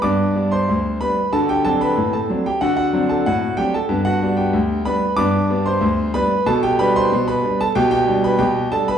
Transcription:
<<
  \new Staff \with { instrumentName = "Grand piano" } { \time 2/4 \key g \major \tempo 4 = 93 <d'' d'''>8. <c'' c'''>8. <b' b''>8 | <a' a''>16 <g' g''>16 <a' a''>16 <b' b''>8 <a' a''>8 <g' g''>16 | <fis' fis''>16 <fis' fis''>8 <a' a''>16 <fis' fis''>8 <g' g''>16 <a' a''>16 | r16 <fis' fis''>8 <g' g''>8. <b' b''>8 |
<d'' d'''>8. <c'' c'''>8. <b' b''>8 | <a' a''>16 <g' g''>16 <b' b''>16 <c'' c'''>8 <b' b''>8 <a' a''>16 | <g' g''>16 <g' g''>8 <b' b''>16 <g' g''>8 <a' a''>16 <b' b''>16 | }
  \new Staff \with { instrumentName = "Grand piano" } { \time 2/4 \key g \major <g, b>8 <g b d'>8 d,8 <g b d'>8 | <d fis'>8 <fis c' d'>8 a,8 <fis c' d'>8 | d8 <fis c' d'>8 a,8 <fis c' d'>8 | <g, b>8 <g b d'>8 d,8 <g b d'>8 |
<g, b>8 <g b d'>8 d,8 <g b d'>8 | b,8 <g d'>8 b,8 <g d'>8 | b,8 <g d'>8 b,8 <g d'>8 | }
>>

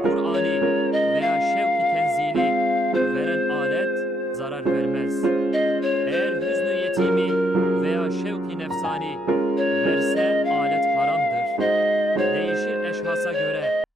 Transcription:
<<
  \new Staff \with { instrumentName = "Pan flute" } { \time 4/4 \key bes \minor \tempo 4 = 104 r8 des''4 ees''8 f''2 | f''4 c''8 c''2 r8 | r4. ees''8 des''8 c''8 des''4 | bes'8 bes'4. r2 |
r8 des''4 ees''8 f''2 | ees''4 des''8 c''4 c''8 des''8 ees''8 | }
  \new Staff \with { instrumentName = "Grand piano" } { \time 4/4 \key bes \minor << { des''16 r2. r8. | r1 | r1 | r2. bes''16 aes''8. |
r1 | r1 | } \\ { <aes des' f' bes'>8 r8 <aes des' f' bes'>4. r4. | <aes c' f' c''>8 r8 <aes c' f' c''>4. r4. | <aes des' f' c''>8 r8 <aes des' f' c''>4. r4. | <ges des' f' aes' bes'>8 r8 <ges des' f' aes' bes'>4. r4. |
<aes des' f' bes'>8 r8 <aes des' f' bes'>4. r4. | <aes ees' ges' c''>8 r8 <aes ees' ges' c''>4. r4. | } >> }
>>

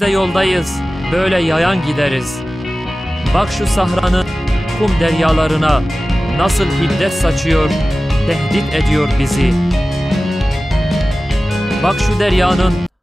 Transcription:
<<
  \new Staff \with { instrumentName = "Lead electric guitar" } { \time 4/4 \key des \mixolydian \tempo 4 = 149 r1 | r1 | r1 | r1 |
aes'4 des''4 des''4 ees''8 des''8 | des''8 f''2 r4. | ees''4 des''4 f''8 ees''8 ees''8 f''8 | des''8 ces''4. r2 | }
  \new Staff \with { instrumentName = "Overdriven electric guitar" } { \time 4/4 \key des \mixolydian r1 | r1 | <des f aes des' f'>8 <aes des' f'>8 <f aes des' f'>4. <aes des' f'>8 <des f aes des' f'>8 <bes, f bes des' f'>8 | <bes, f bes des' f'>8 <bes des' f'>8 <f bes des' f'>4. <bes des' f'>8 <bes, f bes des' f'>8 <bes des' f'>8 |
r8 <f aes des' f'>8 <f aes des' f'>8 r4 <f aes des' f'>8 <f aes des' f'>8 r8 | r8 <f aes des' f'>8 <f aes des' f'>8 r4 <f aes des' f'>8 <f aes des' f'>8 r8 | r8 <f aes des' f'>8 <f aes des' f'>8 r4 <f aes des' f'>8 <f aes des' f'>8 r8 | r8 <f aes des' f'>8 <f aes des' f'>8 r4 <f aes des' f'>8 <f aes des' f'>8 r8 | }
  \new Staff \with { instrumentName = "Clean electric guitar" } { \time 4/4 \key des \mixolydian <ges bes des' aes'>8 <bes des' aes'>8 <ges bes des' aes'>4. <bes des' aes'>8 <ges bes des' aes'>8 <bes des' aes'>8 | <ces ges ces' ees' ges'>8 <ces' ees' ges'>8 <ces ges ces' ees' ges'>4. <ces' ees' ges'>8 <ges ces' ees' ges'>8 <ces' ees' ges'>8 | <des f aes des' f'>8 <aes des' f'>8 <des f aes des' f'>4. <aes des' f'>8 <f aes des' f'>8 <bes, f bes des' f'>8 | <bes, f bes des' f'>8 <bes des' f'>8 <bes, f bes des' f'>4. <bes des' f'>8 <f bes des' f'>8 <bes des' f'>8 |
des4 ges8. des8 des16 ees8. des8. | aes4 des8 des16 aes8. des8. f8. | des4 ges8. des8 des16 ees8. des8. | aes4 des8 des16 aes8. des8. f8. | }
  \new Staff \with { instrumentName = "Fingered electric bass" } { \clef bass \time 4/4 \key des \mixolydian ges,,8 ges,,8 des,8 des,8 ges,,4 ges,,8 ges,,8 | ces,4 ces,8 ces,8 ces,8 ces,8 ces,8 ees,8 | des,8 des,8 aes,8 aes,,8 des,4 a,,8 bes,,8 | bes,,4 bes,,8 bes,,8 bes,,8 bes,,8 bes,,8 f,,8 |
des,4 ges,8. des,8 des,16 ees,8. des,8. | aes,4 des,8 des,16 aes,8. des,8. f,8. | des,4 ges,8. des,8 des,16 ees,8. des,8. | aes,4 des,8 des,16 aes,8. des,8. f,8. | }
  \new DrumStaff \with { instrumentName = "Drums" } \drummode { \time 4/4 r4 r4 r4 r4 | r4 r4 r4 r4 | <hh bd>8 hh8 <hh bd>8 hh8 <hh bd>8 hh8 <hh bd>8 hh8 | <hh bd>8 hh8 <hh bd>8 hh8 <hh bd>8 hh8 <bd sn>8 tomfh8 |
<cymc bd>8 hh8 <hh sn>8 hh16 bd16 hh8 <hh bd>8 <hh sn>16 bd16 hh8 | <hh bd>8 hh8 <hh sn>8 hh16 bd16 hh8 <hh bd>8 <hh sn>16 bd16 hh8 | <hh bd>8 hh8 <hh sn>8 hh16 bd16 hh8 <hh bd>8 <hh sn>16 bd16 hh8 | <hh bd>8 hh8 <hh sn>8 hh16 bd16 hh8 <hh bd>8 <hh sn>16 bd16 hh8 | }
>>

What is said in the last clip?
de yoldayız. Böyle yayan gideriz. Bak şu sahranın kum deryalarına nasıl hiddet saçıyor, tehdit ediyor bizi. Bak şu deryanın